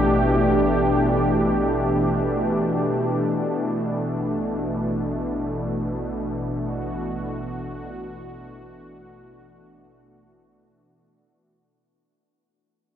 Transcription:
0, 0, Header, 1, 3, 480
1, 0, Start_track
1, 0, Tempo, 500000
1, 12440, End_track
2, 0, Start_track
2, 0, Title_t, "Analog synth pad"
2, 0, Program_c, 0, 89
2, 0, Note_on_c, 0, 47, 63
2, 0, Note_on_c, 0, 52, 77
2, 0, Note_on_c, 0, 57, 71
2, 0, Note_on_c, 0, 62, 73
2, 0, Note_on_c, 0, 67, 72
2, 3097, Note_off_c, 0, 47, 0
2, 3116, Note_off_c, 0, 67, 0
2, 3125, Note_on_c, 0, 47, 74
2, 6324, Note_on_c, 0, 66, 65
2, 11030, Note_off_c, 0, 52, 0
2, 11035, Note_off_c, 0, 62, 0
2, 11036, Note_off_c, 0, 57, 0
2, 11049, Note_off_c, 0, 66, 0
2, 11060, Note_off_c, 0, 47, 0
2, 12440, End_track
3, 0, Start_track
3, 0, Title_t, "Analog synth bass"
3, 0, Program_c, 1, 38
3, 0, Note_on_c, 1, 33, 73
3, 3063, Note_off_c, 1, 33, 0
3, 3095, Note_on_c, 1, 33, 76
3, 10996, Note_off_c, 1, 33, 0
3, 12440, End_track
0, 0, End_of_file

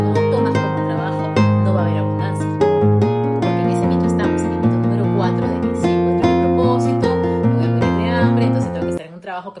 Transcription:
0, 0, Header, 1, 2, 480
1, 0, Start_track
1, 0, Tempo, 815217
1, 1779, Time_signature, 4, 2, 24, 8
1, 2730, Tempo, 794702
1, 5350, End_track
2, 0, Start_track
2, 0, Title_t, "Nylon-string guitar"
2, 0, Program_c, 0, 24
2, 0, Note_on_c, 0, 44, 65
2, 0, Note_on_c, 0, 51, 60
2, 0, Note_on_c, 0, 63, 41
2, 0, Note_on_c, 0, 68, 91
2, 87, Note_off_c, 0, 51, 0
2, 88, Note_off_c, 0, 68, 0
2, 90, Note_on_c, 0, 70, 85
2, 94, Note_on_c, 0, 51, 59
2, 222, Note_on_c, 0, 60, 42
2, 320, Note_off_c, 0, 70, 0
2, 322, Note_off_c, 0, 51, 0
2, 323, Note_on_c, 0, 72, 91
2, 329, Note_on_c, 0, 51, 57
2, 447, Note_off_c, 0, 63, 0
2, 454, Note_on_c, 0, 63, 41
2, 565, Note_off_c, 0, 51, 0
2, 572, Note_on_c, 0, 51, 51
2, 690, Note_off_c, 0, 63, 0
2, 700, Note_on_c, 0, 63, 44
2, 796, Note_off_c, 0, 72, 0
2, 800, Note_off_c, 0, 44, 0
2, 804, Note_on_c, 0, 72, 97
2, 807, Note_on_c, 0, 44, 66
2, 1044, Note_off_c, 0, 51, 0
2, 1051, Note_on_c, 0, 51, 51
2, 1281, Note_off_c, 0, 51, 0
2, 1288, Note_on_c, 0, 51, 54
2, 1406, Note_off_c, 0, 63, 0
2, 1413, Note_on_c, 0, 63, 43
2, 1529, Note_off_c, 0, 44, 0
2, 1531, Note_on_c, 0, 42, 53
2, 1535, Note_off_c, 0, 72, 0
2, 1537, Note_on_c, 0, 68, 83
2, 1653, Note_off_c, 0, 42, 0
2, 1655, Note_on_c, 0, 44, 56
2, 1748, Note_off_c, 0, 51, 0
2, 1749, Note_off_c, 0, 63, 0
2, 1757, Note_off_c, 0, 60, 0
2, 1768, Note_off_c, 0, 68, 0
2, 1775, Note_on_c, 0, 68, 92
2, 1777, Note_off_c, 0, 44, 0
2, 1778, Note_on_c, 0, 46, 65
2, 1905, Note_on_c, 0, 61, 37
2, 2013, Note_off_c, 0, 68, 0
2, 2015, Note_on_c, 0, 65, 84
2, 2023, Note_on_c, 0, 53, 55
2, 2145, Note_on_c, 0, 58, 39
2, 2255, Note_off_c, 0, 46, 0
2, 2255, Note_on_c, 0, 41, 57
2, 2373, Note_off_c, 0, 58, 0
2, 2376, Note_on_c, 0, 58, 39
2, 2488, Note_off_c, 0, 53, 0
2, 2491, Note_on_c, 0, 53, 50
2, 2492, Note_off_c, 0, 61, 0
2, 2494, Note_on_c, 0, 63, 74
2, 2611, Note_off_c, 0, 58, 0
2, 2614, Note_on_c, 0, 58, 42
2, 2726, Note_off_c, 0, 58, 0
2, 2726, Note_on_c, 0, 46, 62
2, 2728, Note_on_c, 0, 58, 44
2, 2729, Note_off_c, 0, 41, 0
2, 2847, Note_off_c, 0, 58, 0
2, 2850, Note_on_c, 0, 58, 42
2, 2964, Note_off_c, 0, 53, 0
2, 2970, Note_off_c, 0, 65, 0
2, 2971, Note_on_c, 0, 53, 54
2, 3089, Note_off_c, 0, 58, 0
2, 3091, Note_on_c, 0, 58, 44
2, 3202, Note_on_c, 0, 41, 56
2, 3210, Note_off_c, 0, 46, 0
2, 3324, Note_off_c, 0, 58, 0
2, 3327, Note_on_c, 0, 58, 45
2, 3441, Note_off_c, 0, 53, 0
2, 3448, Note_on_c, 0, 53, 55
2, 3457, Note_on_c, 0, 65, 84
2, 3662, Note_off_c, 0, 53, 0
2, 3679, Note_off_c, 0, 41, 0
2, 3686, Note_on_c, 0, 41, 69
2, 3689, Note_off_c, 0, 65, 0
2, 3694, Note_off_c, 0, 63, 0
2, 3696, Note_on_c, 0, 65, 86
2, 3807, Note_off_c, 0, 58, 0
2, 3810, Note_on_c, 0, 60, 42
2, 3931, Note_off_c, 0, 41, 0
2, 3931, Note_on_c, 0, 46, 60
2, 4053, Note_off_c, 0, 60, 0
2, 4067, Note_on_c, 0, 60, 43
2, 4171, Note_on_c, 0, 41, 59
2, 4174, Note_off_c, 0, 46, 0
2, 4177, Note_off_c, 0, 65, 0
2, 4179, Note_on_c, 0, 70, 89
2, 4299, Note_on_c, 0, 65, 41
2, 4413, Note_off_c, 0, 41, 0
2, 4414, Note_off_c, 0, 60, 0
2, 4418, Note_on_c, 0, 46, 59
2, 4421, Note_on_c, 0, 60, 42
2, 4529, Note_off_c, 0, 65, 0
2, 4537, Note_on_c, 0, 65, 45
2, 4646, Note_on_c, 0, 41, 70
2, 4650, Note_off_c, 0, 70, 0
2, 4652, Note_on_c, 0, 72, 86
2, 4653, Note_off_c, 0, 46, 0
2, 4885, Note_off_c, 0, 41, 0
2, 4889, Note_on_c, 0, 46, 61
2, 5008, Note_off_c, 0, 60, 0
2, 5015, Note_on_c, 0, 60, 48
2, 5128, Note_off_c, 0, 46, 0
2, 5134, Note_on_c, 0, 41, 62
2, 5247, Note_off_c, 0, 65, 0
2, 5254, Note_on_c, 0, 65, 49
2, 5350, Note_off_c, 0, 41, 0
2, 5350, Note_off_c, 0, 60, 0
2, 5350, Note_off_c, 0, 65, 0
2, 5350, Note_off_c, 0, 72, 0
2, 5350, End_track
0, 0, End_of_file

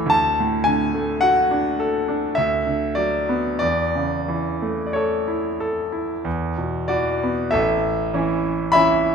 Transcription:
0, 0, Header, 1, 2, 480
1, 0, Start_track
1, 0, Key_signature, 3, "major"
1, 0, Tempo, 1123596
1, 49, Time_signature, 3, 2, 24, 8
1, 1010, Tempo, 1255230
1, 1490, Tempo, 1330377
1, 1970, Tempo, 1287554
1, 2930, Tempo, 1219512
1, 3410, Tempo, 1100917
1, 3586, End_track
2, 0, Start_track
2, 0, Title_t, "Grand piano"
2, 0, Program_c, 0, 0
2, 0, Control_c, 0, 64, 127
2, 0, Note_on_c, 0, 52, 53
2, 0, Note_on_c, 0, 57, 51
2, 0, Note_on_c, 0, 64, 52
2, 0, Note_on_c, 0, 69, 57
2, 0, Note_on_c, 0, 73, 95
2, 26, Note_on_c, 0, 38, 61
2, 41, Note_on_c, 0, 81, 97
2, 44, Note_off_c, 0, 73, 0
2, 50, Note_off_c, 0, 52, 0
2, 56, Control_c, 0, 64, 0
2, 58, Note_off_c, 0, 69, 0
2, 59, Note_off_c, 0, 57, 0
2, 59, Note_off_c, 0, 64, 0
2, 127, Control_c, 0, 64, 127
2, 171, Note_on_c, 0, 45, 54
2, 273, Note_on_c, 0, 80, 90
2, 279, Note_off_c, 0, 81, 0
2, 283, Note_on_c, 0, 50, 49
2, 357, Note_off_c, 0, 45, 0
2, 403, Note_on_c, 0, 57, 50
2, 473, Note_off_c, 0, 50, 0
2, 515, Note_on_c, 0, 78, 94
2, 516, Note_off_c, 0, 80, 0
2, 524, Note_on_c, 0, 66, 54
2, 594, Note_off_c, 0, 57, 0
2, 645, Note_on_c, 0, 62, 51
2, 716, Note_off_c, 0, 66, 0
2, 768, Note_on_c, 0, 69, 57
2, 838, Note_off_c, 0, 62, 0
2, 890, Note_on_c, 0, 62, 50
2, 963, Note_off_c, 0, 69, 0
2, 982, Note_off_c, 0, 38, 0
2, 1004, Note_on_c, 0, 76, 78
2, 1008, Note_off_c, 0, 78, 0
2, 1013, Note_off_c, 0, 62, 0
2, 1015, Note_on_c, 0, 38, 60
2, 1019, Control_c, 0, 64, 0
2, 1094, Control_c, 0, 64, 127
2, 1126, Note_on_c, 0, 50, 45
2, 1234, Note_on_c, 0, 74, 79
2, 1240, Note_off_c, 0, 76, 0
2, 1243, Note_on_c, 0, 54, 45
2, 1316, Note_off_c, 0, 50, 0
2, 1364, Note_on_c, 0, 59, 47
2, 1440, Note_off_c, 0, 54, 0
2, 1473, Note_off_c, 0, 74, 0
2, 1479, Note_off_c, 0, 38, 0
2, 1479, Note_on_c, 0, 74, 85
2, 1487, Note_on_c, 0, 40, 54
2, 1491, Note_off_c, 0, 59, 0
2, 1498, Control_c, 0, 64, 0
2, 1565, Control_c, 0, 64, 127
2, 1610, Note_on_c, 0, 49, 46
2, 1730, Note_on_c, 0, 52, 44
2, 1803, Note_off_c, 0, 49, 0
2, 1851, Note_on_c, 0, 57, 43
2, 1922, Note_off_c, 0, 52, 0
2, 1934, Note_off_c, 0, 74, 0
2, 1939, Note_on_c, 0, 74, 46
2, 1963, Note_on_c, 0, 73, 61
2, 1971, Note_off_c, 0, 74, 0
2, 1973, Note_on_c, 0, 69, 50
2, 2044, Note_off_c, 0, 57, 0
2, 2092, Note_on_c, 0, 64, 43
2, 2168, Note_off_c, 0, 69, 0
2, 2214, Note_on_c, 0, 69, 53
2, 2287, Note_off_c, 0, 64, 0
2, 2332, Note_on_c, 0, 64, 45
2, 2407, Note_off_c, 0, 69, 0
2, 2439, Note_off_c, 0, 40, 0
2, 2452, Note_off_c, 0, 73, 0
2, 2453, Note_on_c, 0, 40, 59
2, 2454, Note_off_c, 0, 64, 0
2, 2463, Control_c, 0, 64, 0
2, 2551, Control_c, 0, 64, 127
2, 2576, Note_on_c, 0, 47, 36
2, 2689, Note_on_c, 0, 74, 75
2, 2694, Note_on_c, 0, 66, 58
2, 2698, Note_on_c, 0, 52, 42
2, 2772, Note_off_c, 0, 47, 0
2, 2821, Note_on_c, 0, 59, 41
2, 2887, Note_off_c, 0, 52, 0
2, 2914, Note_off_c, 0, 66, 0
2, 2916, Note_off_c, 0, 40, 0
2, 2923, Note_on_c, 0, 76, 76
2, 2926, Note_off_c, 0, 74, 0
2, 2928, Note_on_c, 0, 69, 60
2, 2932, Note_off_c, 0, 59, 0
2, 2932, Note_on_c, 0, 33, 62
2, 2938, Control_c, 0, 64, 0
2, 3014, Control_c, 0, 64, 127
2, 3166, Note_off_c, 0, 33, 0
2, 3171, Note_on_c, 0, 52, 51
2, 3173, Note_on_c, 0, 61, 48
2, 3174, Note_on_c, 0, 64, 52
2, 3394, Note_off_c, 0, 69, 0
2, 3395, Note_off_c, 0, 52, 0
2, 3395, Note_off_c, 0, 61, 0
2, 3396, Note_off_c, 0, 64, 0
2, 3399, Note_off_c, 0, 76, 0
2, 3399, Note_on_c, 0, 83, 101
2, 3405, Note_on_c, 0, 76, 79
2, 3409, Note_on_c, 0, 52, 52
2, 3411, Note_on_c, 0, 61, 47
2, 3412, Note_on_c, 0, 64, 57
2, 3586, Note_off_c, 0, 52, 0
2, 3586, Note_off_c, 0, 61, 0
2, 3586, Note_off_c, 0, 64, 0
2, 3586, Note_off_c, 0, 76, 0
2, 3586, Note_off_c, 0, 83, 0
2, 3586, End_track
0, 0, End_of_file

